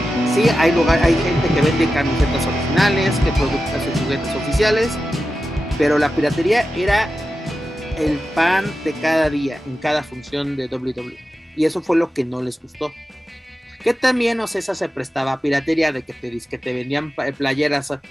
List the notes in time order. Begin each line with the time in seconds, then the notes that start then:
Already playing: A1 B2 F#3 B3 D4 F#4 B4
0.00 F#3 B3 D4 F#4
0.14 B2 D3 F#3 B3 D4 F#4
0.44 D2 D3 F#3 B3 D4 F#4 A5, snare, crash
0.58 F#3 B3 D4 F#4
0.62 E5
0.73 D2 D3 F#3 B3 D4 F#4 B4
0.88 F#3 B3 D4 F#4, kick
1.02 E1 E2 B2 E3 G3 B3 E4 G4 B4 D5, kick, crash
1.07 G4
1.18 A4
1.33 E1 E3 B3 E4 G4
1.46 G3 B3 E4 G4
1.50 B3 E4
1.61 E1 E3 G3 B3 E4, snare, crash
1.65 G4
1.77 G3 B3 E4
1.91 E1 E4, muted overdriven electric guitar stroke
2.07 G3 B3 E4 G4
2.20 E1, kick, crash
2.35 G3 B3 E4 G4
2.48 E1 E3 G3 B3 E4 G4
2.77 E1 E3 G3 B3 E4 G4, snare, crash
2.94 G3 B3 E4 G4
3.06 D2 E3 G3 B3, high tom
3.10 E4 G4
3.22 G3 E4 G4, kick
3.26 B3
3.35 E1 E3 G3 B3 A5, kick, crash
3.40 E4
3.52 G5
3.66 E1 E5, closed hi-hat
3.82 G3 B3 E4 D5
3.94 E1 E3 G3 B3 E5, snare, closed hi-hat
3.98 E4
4.23 D2 E3 G3 B3, closed hi-hat
4.28 E4
4.41 muted overdriven electric guitar stroke
4.53 B1, kick, closed hi-hat
4.81 E1 E3, closed hi-hat
4.85 G3 B3 E4
4.98 muted overdriven electric guitar stroke
5.12 D2 E3 G3 B3, snare, closed hi-hat
5.16 E4
5.42 E1 E3 G3 B3 E4, closed hi-hat
5.57 G3 B3 E4, kick
5.71 E1 E3 G3 B3 E4, kick, closed hi-hat
6.00 E1, closed hi-hat
6.16 G3 B3 E4
6.29 E1 E3 G3, snare, closed hi-hat
6.34 B3 E4
6.45 snare
6.59 E1 E3 G3 B3 E4, closed hi-hat
6.64 E4
6.75 muted overdriven electric guitar stroke
6.88 E1 E5, kick, closed hi-hat
7.18 E3 G3 B3 E4, closed hi-hat
7.34 muted overdriven electric guitar stroke
7.46 E1 E3 G3 B3 B4, snare, closed hi-hat
7.51 E4
7.77 D2 E3 G3 B3 E4, closed hi-hat
7.92 B3 E4, kick
7.96 G3
8.06 D2 D3 F#3 A3 D4, kick, closed hi-hat
8.35 D2 B4, closed hi-hat
8.51 F#3 A3 D4
8.65 D2 D3 F#3 A3 D4 A4, snare, closed hi-hat
8.94 B2 D3 F#3 A3 D4, closed hi-hat
8.98 D4
9.10 muted overdriven electric guitar stroke
9.24 A1, kick, closed hi-hat
9.28 A4
9.54 D2 D3 F#3 A3 D4, closed hi-hat
9.69 muted overdriven electric guitar stroke
9.82 B2 D3 F#3 A3 D4, snare, closed hi-hat
10.12 D2 D3 F#3 A3 D4, closed hi-hat
10.27 F#3 A3 D4, kick
10.43 D2 D3 F#3 A3 D4, kick, closed hi-hat
10.72 D2, closed hi-hat
10.87 F#3 A3 D4
11.01 D2 D3 F#3 A3 D4, snare, closed hi-hat
11.17 snare
11.30 D2 D3 F#3 A3 D4, closed hi-hat
11.45 muted overdriven electric guitar stroke
11.60 D2, kick, closed hi-hat
11.89 D3 F#3 A3 D4, closed hi-hat
12.05 muted overdriven electric guitar stroke
12.20 D2 D3 F#3 A3 D4, snare
12.35 snare
12.49 B2 D3 F#3 A3 D4, snare
12.63 F#3 A3 D4, snare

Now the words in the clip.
sí, hay lugar, hay gente que vende camisetas originales, que productos y juguetes oficiales, pero la piratería era el pan de cada día, en cada función de WWE. Y eso fue lo que no les gustó. Que también Ocesa se prestaba a piratería de que te, que te vendían playeras